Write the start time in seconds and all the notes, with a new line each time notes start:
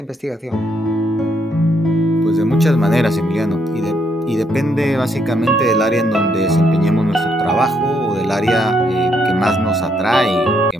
0.51 A2 C#4 E4 A4
0.85 E4
1.19 C#4
1.51 E3
1.85 E4
2.50 E3 E4 G#4
2.84 G#4
3.17 E4
3.49 B3
3.83 G#4
4.49 A2 A4
4.82 C#4
5.16 E4
5.47 A2 C#5
5.83 E4
6.15 A4 E5
6.47 E3 B3 E4 G#4
6.81 E4
7.15 G#4 F#5
7.46 B2 G#5
7.81 G#4
8.14 G#4
8.45 B2 F#4 F#5
8.80 C#4
9.13 D4 F#5
9.45 F#2 E5
9.80 D4
10.13 F#4 D5
10.46 A2 G#4 C#5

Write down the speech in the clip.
investigación? Pues de muchas maneras, Emiliano, y, depende básicamente del área en donde desempeñemos nuestro trabajo o del área eh, que más nos atrae o que